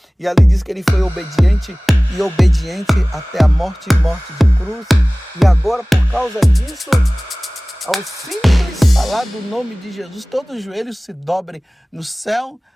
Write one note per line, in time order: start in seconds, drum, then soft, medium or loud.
0.38 kick loud
0.88 finger snap loud
0.88 kick loud
1.39 kick loud
1.89 finger snap loud
1.89 kick loud
2.39 kick loud
2.89 finger snap loud
2.89 kick loud
3.40 kick loud
3.90 finger snap loud
3.90 kick loud
4.41 kick loud
4.91 finger snap loud
4.91 kick loud
5.42 kick loud
5.92 finger snap loud
5.92 kick loud
6.42 kick loud
6.42 closed hi-hat medium
6.42 shaker medium
6.55 closed hi-hat soft
6.55 shaker soft
6.68 shaker medium
6.80 closed hi-hat medium
6.80 shaker medium
6.93 finger snap loud
6.93 kick loud
6.93 closed hi-hat medium
6.93 shaker medium
7.06 closed hi-hat soft
7.06 shaker soft
7.18 shaker soft
7.31 closed hi-hat medium
7.31 shaker medium
7.43 closed hi-hat medium
7.43 shaker medium
7.56 closed hi-hat medium
7.56 shaker medium
7.69 shaker medium
7.81 closed hi-hat soft
7.81 shaker medium
7.94 finger snap loud
7.94 closed hi-hat medium
7.94 shaker medium
8.07 closed hi-hat medium
8.07 shaker soft
8.19 shaker soft
8.31 closed hi-hat medium
8.31 shaker medium
8.44 kick loud
8.44 snare medium
8.82 kick loud
8.82 crash medium